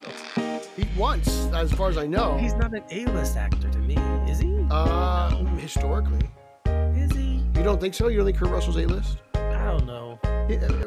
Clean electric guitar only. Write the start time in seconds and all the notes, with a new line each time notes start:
0.37 A#3 D#4 G4
1.27 C4 D#4 G#4
2.16 C4 D#4 G#4
3.07 C4 D#4 G#4
3.97 C4 D#4 G#4
4.85 C#4 F4 G#4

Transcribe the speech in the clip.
them. He once, as far as I know, He's not an A-list actor to me, is he? uh, No. mm, historically. is he? You don't think so? You don't think Kurt Russell's a list? I don't know. He, I